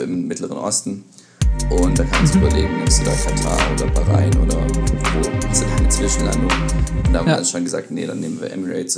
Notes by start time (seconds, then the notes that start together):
1.41 G1 G3 D4 G4 A#4, kick, closed hi-hat
1.60 closed hi-hat, shaker
1.78 closed hi-hat
1.83 closed hi-hat
1.96 kick, closed hi-hat, shaker
2.14 clap, closed hi-hat
2.32 D2, closed hi-hat, shaker
2.43 mid tom
2.51 closed hi-hat
2.61 mid tom
2.87 G1, kick, closed hi-hat
3.05 closed hi-hat, shaker
3.08 shaker
3.10 shaker
3.13 shaker
3.16 shaker
3.17 shaker
3.20 shaker
3.21 closed hi-hat, shaker
3.28 closed hi-hat
3.42 closed hi-hat, shaker
3.44 closed hi-hat
3.47 closed hi-hat
3.49 closed hi-hat
3.52 closed hi-hat
3.54 closed hi-hat
3.56 closed hi-hat
3.58 clap, closed hi-hat
3.60 G1, closed hi-hat
3.78 closed hi-hat, shaker
3.88 kick
3.96 closed hi-hat
4.07 G2
4.14 mid tom
4.32 G#1 C4 D#4 C5, kick, closed hi-hat
4.51 closed hi-hat, shaker
4.69 closed hi-hat
4.74 closed hi-hat
4.87 kick, closed hi-hat, shaker
5.05 clap, closed hi-hat
5.23 closed hi-hat, shaker
5.34 mid tom
5.42 D#1, closed hi-hat
5.52 mid tom
5.78 G#1, kick, closed hi-hat
5.96 shaker
6.14 closed hi-hat
6.19 closed hi-hat
6.33 closed hi-hat, shaker
6.51 clap, closed hi-hat
6.69 G#1, closed hi-hat, shaker
6.79 kick
6.87 closed hi-hat
6.97 G#1, mid tom
7.05 G1 G3 D4 A#4, kick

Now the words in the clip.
im Mittleren Osten. Und da kann man sich mhm. überlegen, nimmst du da Katar oder Bahrain oder wo machst du deine Zwischenlandung? Und da haben ja. wir dann schon gesagt, nee, dann nehmen wir Emirates